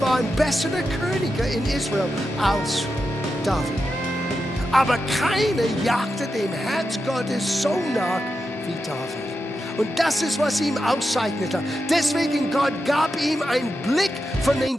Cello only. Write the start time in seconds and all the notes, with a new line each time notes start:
0.08 F3
0.59 C#3
2.45 A#4
2.72 A#4
3.53 C5
3.80 C5
5.89 G3
6.43 G3
6.69 A3
6.95 G3
7.21 G3
7.73 B3
10.10 G#3
10.89 A#3
11.16 G#3
11.43 C4
11.94 D4
14.35 G3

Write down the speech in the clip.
war ein besserer König in Israel als David. Aber keiner jagte dem Herz Gottes so nach wie David. Und das ist, was ihm auszeichnete. Deswegen Gott gab ihm einen Blick von den